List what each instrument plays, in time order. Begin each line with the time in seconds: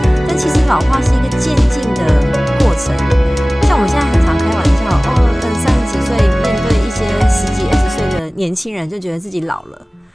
Already playing: analog synth pad D4 B4 F#5 B5
0.02 analog synth bass D2, electric grand piano F#3 B3 D4 B4, grand piano F#4, kick, closed hi-hat
0.17 analog synth bass D2, closed hi-hat
0.29 analog synth bass D2, closed hi-hat
0.42 analog synth bass D2, electric grand piano F#3 B3 D4 C#5, closed hi-hat
0.55 analog synth bass B1, kick, snare, closed hi-hat
0.68 closed hi-hat
0.81 analog synth bass B1, kick, snare, closed hi-hat
0.93 analog synth bass B1, electric grand piano F#3 B3 D4 B4, closed hi-hat
1.06 analog synth bass B1, kick, closed hi-hat
1.19 analog synth bass B1
1.32 analog synth bass B1, electric grand piano F#3 B3 D4 B4, closed hi-hat
1.45 analog synth bass B1, closed hi-hat
1.57 analog synth bass B1, kick, snare, closed hi-hat
1.70 electric grand piano F#3 B3 D4 B4
1.83 analog synth bass B1, closed hi-hat
1.96 analog synth bass B1, closed hi-hat
2.07 analog synth bass C#2, electric grand piano G#3 C#4 E4 B4, grand piano B4, analog synth pad E5 G#5 C#6, kick, closed hi-hat
2.22 analog synth bass C#2, closed hi-hat
2.33 analog synth bass C#2, grand piano C#5, closed hi-hat
2.47 analog synth bass B1, electric grand piano G#3 C#4 E4 C#5, closed hi-hat
2.60 analog synth bass C#2, kick, snare, closed hi-hat
2.73 closed hi-hat
2.86 analog synth bass C#2, closed hi-hat
2.99 analog synth bass C#2, electric grand piano G#3 C#4 E4 B4, closed hi-hat
3.10 analog synth bass C#2, grand piano B4, kick, closed hi-hat
3.25 analog synth bass C#2
3.37 analog synth bass C#2, electric grand piano G#3 C#4 E4 B4, closed hi-hat
3.50 analog synth bass C#2, closed hi-hat
3.61 analog synth bass C#2, grand piano G#4, kick, snare, closed hi-hat
3.76 electric grand piano G#3 C#4 E4 B4
3.88 analog synth bass C#2, closed hi-hat
4.01 analog synth bass C#2, closed hi-hat
4.13 analog synth bass E2, electric grand piano G#3 C#4 E4 B4, grand piano E4, kick, closed hi-hat
4.27 analog synth bass E2, closed hi-hat
4.39 analog synth bass E2, closed hi-hat
4.52 analog synth bass E2, electric grand piano G#3 C#4 E4 C#5, closed hi-hat
4.65 analog synth bass C#2, kick, snare, closed hi-hat
4.78 closed hi-hat
4.91 analog synth bass C#2, kick, snare, closed hi-hat
5.04 analog synth bass C#2, electric grand piano G#3 C#4 E4 B4, closed hi-hat
5.16 analog synth bass E2, kick, closed hi-hat
5.29 analog synth bass E2
5.42 analog synth bass E2, closed hi-hat
5.55 analog synth bass E2, closed hi-hat
5.68 analog synth bass C#2, electric grand piano G#3 C#4 E4 E5, kick, snare, closed hi-hat
5.93 analog synth bass C#2, electric grand piano G#3 C#4 E4 C#5, closed hi-hat
6.06 analog synth bass C#2, closed hi-hat
6.18 analog synth bass F#1, electric grand piano G#3 C#4 F#4 C#5, analog synth pad G#4 C#5 F#5, grand piano C#5, kick, closed hi-hat
6.32 analog synth bass F#1, closed hi-hat
6.44 analog synth bass F#1, grand piano E5, closed hi-hat
6.57 analog synth bass E1, electric grand piano G#3 C#4 F#4 E5, closed hi-hat
6.70 analog synth bass F#1, kick, snare, closed hi-hat
6.83 closed hi-hat
6.96 analog synth bass F#1, closed hi-hat
7.09 analog synth bass F#1, electric grand piano G#3 C#4 F#4 C#5, closed hi-hat
7.20 analog synth bass F#1, grand piano F#5, kick, closed hi-hat
7.34 analog synth bass F#1
7.47 analog synth bass F#1, electric grand piano G#3 C#4 F#4 C#5, closed hi-hat
7.60 analog synth bass F#1, closed hi-hat
7.72 analog synth bass F#1, grand piano F#5, kick, snare, closed hi-hat
7.86 electric grand piano G#3 C#4 F#4 C#5
7.98 analog synth bass F#1, closed hi-hat
8.11 analog synth bass F#1, closed hi-hat